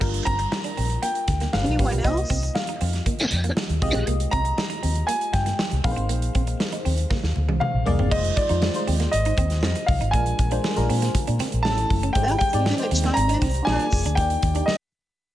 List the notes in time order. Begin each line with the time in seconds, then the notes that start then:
0.00 G1 G3 A#3 D4 F4 A#4, kick, crash, muted conga
0.14 closed hi-hat
0.25 G1 C4 A#5, kick, closed hi-hat, muted conga
0.39 muted clean electric guitar stroke, closed hi-hat
0.52 muted clean electric guitar stroke, snare, high conga
0.64 D4, closed hi-hat
0.77 A#1 C4, open hi-hat
0.90 closed hi-hat
1.02 A#3 G5, closed hi-hat, muted conga
1.15 closed hi-hat
1.28 D2, muted clean electric guitar stroke, kick, snare, closed hi-hat, muted conga, low conga
1.40 A#3, snare, closed hi-hat
1.53 G1 G3 D4 F4 B4 F5, muted clean electric guitar stroke, snare, high conga
1.66 B1, closed hi-hat
1.79 G#1 G3 B3 D4 F4 G4, kick, open hi-hat, high conga
1.92 B1 B3, closed hi-hat
2.04 C2 A#3 D#4 F4 C5 D#5, kick, closed hi-hat
2.11 D#5
2.17 closed hi-hat
2.30 C2 C4, kick, closed hi-hat, muted conga
2.42 muted clean electric guitar stroke, closed hi-hat
2.55 F5, muted clean electric guitar stroke, snare, high conga
2.67 D#4, closed hi-hat
2.81 F2 C4, open hi-hat
2.93 snare, closed hi-hat
3.06 A#3, kick, closed hi-hat, muted conga, low conga
3.19 closed hi-hat
3.30 F2, muted clean electric guitar stroke, closed hi-hat, muted conga, low conga
3.44 A#3, closed hi-hat
3.57 muted clean electric guitar stroke, snare, high conga
3.70 D#2, closed hi-hat
3.81 G#3 C4 F4 G4 D#5, kick, open hi-hat, high conga
3.95 A#1 C4, closed hi-hat
4.07 C2 A#3, closed hi-hat, muted conga
4.20 closed hi-hat
4.31 C2 C4 A#5, kick, closed hi-hat, muted conga
4.45 muted clean electric guitar stroke, closed hi-hat
4.57 muted clean electric guitar stroke, snare, high conga
4.70 D#4, closed hi-hat
4.83 D#2 C4, open hi-hat
4.95 closed hi-hat
5.07 A#3 G#5, closed hi-hat, muted conga
5.21 closed hi-hat
5.33 G2 G5, muted clean electric guitar stroke, kick, snare, closed hi-hat, muted conga, low conga
5.46 A#3, snare, closed hi-hat
5.59 muted clean electric guitar stroke, snare, high conga
5.71 C2, closed hi-hat
5.84 A#1 A#3 C4 D#4 G#4 B4 F5, kick, open hi-hat, high conga
5.91 C5
5.96 G#1 C4, closed hi-hat
6.09 A#1 A#3, closed hi-hat
6.22 closed hi-hat
6.35 A#1 C4, kick, closed hi-hat, muted conga
6.47 muted clean electric guitar stroke, closed hi-hat
6.60 muted clean electric guitar stroke, snare, high conga
6.72 D#4, closed hi-hat
6.85 D#2 C4, open hi-hat
6.98 closed hi-hat
7.10 A#3, kick, snare, muted conga, low conga
7.24 D#2, snare
7.36 D2, muted clean electric guitar stroke, muted conga, low conga
7.48 C2 G#3, high tom
7.60 F5, muted clean electric guitar stroke, mid tom, high conga
7.74 A#1
7.85 C2 A#3 D#4 G#4 D5, floor tom, high conga
7.99 G1 C4, floor tom
8.11 F1 G#3 D#4 F4 C5 D#5, kick, crash, muted conga
8.24 closed hi-hat
8.36 D5, muted clean electric guitar stroke, kick, closed hi-hat, muted conga
8.49 F2 G#3 D#4 F4 C5, closed hi-hat
8.62 muted clean electric guitar stroke, snare, high conga
8.74 G#3 D#4 F4 C5, closed hi-hat
8.87 D#2 C4, open hi-hat
9.00 A#3, snare, closed hi-hat
9.11 G#1 D#5, muted clean electric guitar stroke, closed hi-hat, muted conga
9.25 D#4, closed hi-hat
9.37 D#2 C4, kick, closed hi-hat, muted conga
9.50 snare, closed hi-hat
9.63 F2 C4, snare, high conga
9.75 muted clean electric guitar stroke, closed hi-hat
9.86 C2 F5, kick, open hi-hat, high conga
10.01 G#1 D#4, closed hi-hat
10.11 A#1 G#3 A#3 D4 F4 A#4 G#5, kick, closed hi-hat
10.26 closed hi-hat
10.39 A#1, muted clean electric guitar stroke, kick, closed hi-hat, muted conga
10.51 G#3 D4 F4 C5, closed hi-hat
10.64 muted clean electric guitar stroke, snare, high conga
10.76 A#1 G#3 D4 F4 A#4, closed hi-hat
10.89 A#2 C4, open hi-hat
11.02 A#3, snare, closed hi-hat
11.15 muted clean electric guitar stroke, muted fingered electric bass stroke, kick, closed hi-hat, muted conga, low conga
11.27 A#2 D4, closed hi-hat
11.39 C4, snare, closed hi-hat, muted conga, low conga
11.52 A#1, closed hi-hat
11.63 A1 A3 C4 C#4 E4 G#4 A5, snare, high conga
11.71 A4
11.78 muted clean electric guitar stroke, closed hi-hat
11.90 F#1, kick, open hi-hat, high conga
12.03 C#4, closed hi-hat
12.13 G#1 G#3 D#4 G4 C5 G5, kick, closed hi-hat, muted conga
12.28 closed hi-hat
12.39 G5, muted clean electric guitar stroke, kick, closed hi-hat, muted conga
12.53 G#2 G#3 D#4 G4 D5, closed hi-hat
12.65 muted clean electric guitar stroke, snare, high conga
12.78 G#3 D#4 G4 C5, closed hi-hat
12.91 D#2 C4, open hi-hat
13.04 A#3, snare, closed hi-hat
13.14 G#1 A#5, muted clean electric guitar stroke, closed hi-hat, muted conga
13.29 D#4, closed hi-hat
13.42 C2 C4, kick, snare, closed hi-hat, muted conga
13.54 closed hi-hat
13.65 A#1 A#3 C4 F4 G#4 C#5 G#5, snare, high conga
13.74 D5
13.79 muted clean electric guitar stroke, closed hi-hat
13.92 F1, kick, open hi-hat, high conga
14.05 D2 D4, closed hi-hat
14.15 D#2 A#3 D#4 G4 D5 G5, kick, closed hi-hat, muted conga
14.30 closed hi-hat
14.43 D#2, muted clean electric guitar stroke, kick, closed hi-hat, muted conga
14.54 A#3 D4 D#4 G4 D5, closed hi-hat
14.66 D#5, muted clean electric guitar stroke, snare, high conga